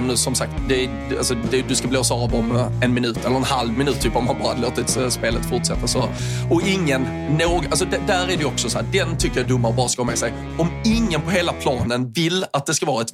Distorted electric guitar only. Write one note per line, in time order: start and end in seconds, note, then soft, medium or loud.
0.00 0.57 D#3 medium
0.00 0.58 D#4 medium
0.58 1.44 C#3 medium
0.58 1.44 C#4 loud
1.44 1.86 A#2 loud
1.44 1.87 A#3 loud
1.87 2.23 A#2 medium
2.31 2.52 A#3 medium
2.31 2.52 A#4 loud
2.52 2.87 A#2 medium
3.15 4.01 C#3 medium
3.15 4.02 C#4 medium
4.02 4.88 D#3 medium
4.02 4.88 D#4 loud
4.88 5.31 A#2 loud
4.88 5.31 A#3 loud
5.32 5.74 E3 medium
5.32 5.75 E4 medium
5.74 6.17 B2 loud
5.74 6.17 B3 loud
6.18 6.53 B2 medium
6.61 7.46 E3 medium
6.61 7.47 E4 loud
7.48 8.33 C#3 medium
7.48 8.34 C#4 loud
8.34 8.76 B2 loud
8.34 8.77 B3 loud
8.78 9.13 B2 medium
9.22 9.42 B3 loud
9.22 9.42 B4 loud
9.44 9.78 B2 medium
10.08 10.94 C#3 medium
10.08 10.95 C#4 loud
10.94 11.79 E3 medium
10.94 11.79 E4 loud
11.81 11.86 B2 loud
11.81 11.86 B3 loud